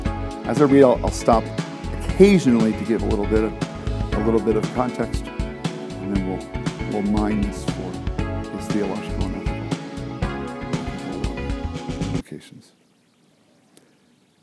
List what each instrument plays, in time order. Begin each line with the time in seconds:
Already playing: string machine C#4 E4
0.05 upright bass F#1, clean electric guitar E3 A3 C#4 G#4, string machine F#3 A3 G#4, analog polysynth A3 C#4 E4 G#4, kick, closed hi-hat
0.31 muted clean electric guitar stroke, closed hi-hat
0.44 upright bass F#2, clean electric guitar E3 A3 C#4 G#4
0.56 muted clean electric guitar stroke, muted upright bass stroke, snare, clap, closed hi-hat
0.70 upright bass F#2, clean electric guitar E3 A3 C#4 G#4
0.82 clean electric guitar E3 A3 C#4 G#4, closed hi-hat
0.95 upright bass F#1, muted clean electric guitar stroke
1.07 muted clean electric guitar stroke, kick, closed hi-hat
1.21 clean electric guitar E3 A3 C#4 A4
1.33 upright bass A1, clean electric guitar E3 A3 C#4 G#4, kick, closed hi-hat
1.46 muted clean electric guitar stroke, closed hi-hat
1.58 muted clean electric guitar stroke, snare, clap, closed hi-hat
1.72 muted clean electric guitar stroke
1.84 upright bass E1, closed hi-hat
1.97 muted clean electric guitar stroke
2.09 upright bass F#1, clean electric guitar E3 A3 C#4 G#4, kick, closed hi-hat
2.34 muted clean electric guitar stroke, closed hi-hat
2.48 upright bass F#2, clean electric guitar E3 A3 C#4 G#4
2.60 muted clean electric guitar stroke, muted upright bass stroke, snare, clap, closed hi-hat
2.73 upright bass F#2, clean electric guitar E3 A3 C#4 G#4
2.85 clean electric guitar E3 A3 C#4 G#4, closed hi-hat
2.98 upright bass F#1, muted clean electric guitar stroke, closed hi-hat
3.10 muted clean electric guitar stroke, kick, closed hi-hat
3.23 upright bass F#1, clean electric guitar E3 A3 C#4 A4
3.36 clean electric guitar E3 A3 C#4 G#4, kick, closed hi-hat
3.49 upright bass A1, muted clean electric guitar stroke
3.61 muted clean electric guitar stroke, snare, clap, closed hi-hat
3.75 upright bass F#1, muted clean electric guitar stroke
3.87 upright bass G#1, kick, open hi-hat
4.00 upright bass A1, muted clean electric guitar stroke, kick
4.12 upright bass B1, clean electric guitar A3 C#4 E4 A4, analog polysynth A3 C#4 D#4 F#4, string machine A3 B3, kick, closed hi-hat
4.19 analog polysynth E4
4.37 muted clean electric guitar stroke, closed hi-hat
4.51 upright bass B2, clean electric guitar A3 C#4 E4 A4
4.63 muted clean electric guitar stroke, muted upright bass stroke, snare, clap, closed hi-hat
4.76 upright bass B2, clean electric guitar A3 C#4 E4 A4
4.88 clean electric guitar A3 C#4 E4 A4, closed hi-hat
5.02 upright bass B1, muted clean electric guitar stroke, closed hi-hat
5.14 muted clean electric guitar stroke, kick, closed hi-hat
5.27 clean electric guitar A3 C#4 E4 B4
5.39 upright bass C#2, clean electric guitar A3 C#4 E4 A4, kick, closed hi-hat
5.53 muted clean electric guitar stroke
5.64 muted clean electric guitar stroke, snare, clap, closed hi-hat
5.78 muted clean electric guitar stroke
5.90 upright bass A1, closed hi-hat
6.03 muted clean electric guitar stroke
6.15 upright bass B1, clean electric guitar A3 C#4 E4 A4, string machine C#4, kick, closed hi-hat
6.40 muted clean electric guitar stroke, closed hi-hat
6.54 upright bass B2, clean electric guitar A3 C#4 E4 A4
6.66 muted clean electric guitar stroke, muted upright bass stroke, snare, clap, closed hi-hat
6.79 upright bass B2, clean electric guitar A3 C#4 E4 A4
6.91 clean electric guitar A3 C#4 E4 A4, closed hi-hat
7.05 upright bass B1, muted clean electric guitar stroke, closed hi-hat
7.17 muted clean electric guitar stroke, kick, closed hi-hat
7.30 upright bass B1, clean electric guitar A3 C#4 E4 B4
7.42 clean electric guitar A3 C#4 E4 A4, kick, closed hi-hat
7.56 upright bass C#2, muted clean electric guitar stroke
7.68 upright bass B1, muted clean electric guitar stroke, snare, clap, closed hi-hat
7.82 muted clean electric guitar stroke
7.94 upright bass E1, closed hi-hat
8.07 muted clean electric guitar stroke, kick
8.18 upright bass F#1, clean electric guitar E3 A3 C#4 G#4, string machine F#3 A3 E4 G#4, analog polysynth A3 C#4 E4 G#4, kick, closed hi-hat
8.44 muted clean electric guitar stroke, closed hi-hat
8.58 upright bass F#2, clean electric guitar E3 A3 C#4 G#4
8.70 muted clean electric guitar stroke, muted upright bass stroke, snare, clap, closed hi-hat
8.83 upright bass F#2, clean electric guitar E3 A3 C#4 G#4
8.95 clean electric guitar E3 A3 C#4 G#4, closed hi-hat
9.09 upright bass F#1, muted clean electric guitar stroke, closed hi-hat
9.21 kick, closed hi-hat
9.35 muted clean electric guitar stroke
9.46 upright bass A1, clean electric guitar E3 A3 C#4 G#4, kick, closed hi-hat
9.60 muted clean electric guitar stroke
9.71 muted clean electric guitar stroke, snare, clap, closed hi-hat
9.85 muted clean electric guitar stroke
9.97 upright bass B1, closed hi-hat
10.11 muted clean electric guitar stroke
10.22 upright bass C#2, string machine C#3 F4 B4, clean electric guitar G#3 B3 F4 G#4, analog polysynth B3 C#4 F4 G4, kick, closed hi-hat
10.29 analog polysynth G#4
10.47 muted clean electric guitar stroke, closed hi-hat
10.61 upright bass C#3, clean electric guitar G#3 B3 F4 G#4
10.73 muted upright bass stroke, snare, clap, closed hi-hat
10.87 upright bass C#3, clean electric guitar G#3 B3 F4 G#4
10.98 clean electric guitar G#3 B3 F4 G#4, closed hi-hat
11.12 upright bass C#2, muted clean electric guitar stroke, closed hi-hat
11.24 muted clean electric guitar stroke, kick, closed hi-hat
11.37 upright bass C#2, clean electric guitar G#3 B3 F4 B4
11.49 clean electric guitar G#3 B3 F4 G#4, kick, closed hi-hat
11.63 upright bass E2, muted clean electric guitar stroke
11.75 muted clean electric guitar stroke, snare
11.88 upright bass F#1, muted clean electric guitar stroke, snare
12.01 upright bass G#1, snare
12.14 upright bass A1, muted clean electric guitar stroke, snare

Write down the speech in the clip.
As I read, I'll, I'll stop occasionally to give a little bit of, a little bit of context, and then we'll, we'll mine this for his theological and ethical, ethical um, implications.